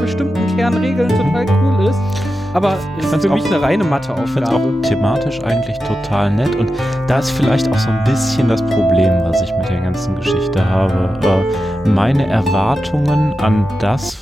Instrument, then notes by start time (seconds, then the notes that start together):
nylon-string guitar
Already playing: F#2 A3 D#4
0.35 F#3
0.72 D#4
1.09 A4
1.47 G2
1.86 B3
2.25 D4
2.63 D3
3.03 D4
3.45 B4
3.83 C3
4.17 C4
4.51 E4
4.84 E5
5.16 C5
5.49 E5
5.80 D3
6.13 B3
6.45 B3 F4
6.78 C3
7.11 C4
7.43 C4 E4
7.73 A2
8.06 C4
8.38 E4
8.71 E5
9.04 C5
9.33 E5
9.63 B2
9.94 D4
10.25 D4 G#4
10.57 A2
10.89 C4
11.22 C4 A4
11.54 F2
11.85 C4
12.15 A4
12.46 A5
12.76 C5
13.08 A5
13.39 G2
13.70 B3
14.03 F4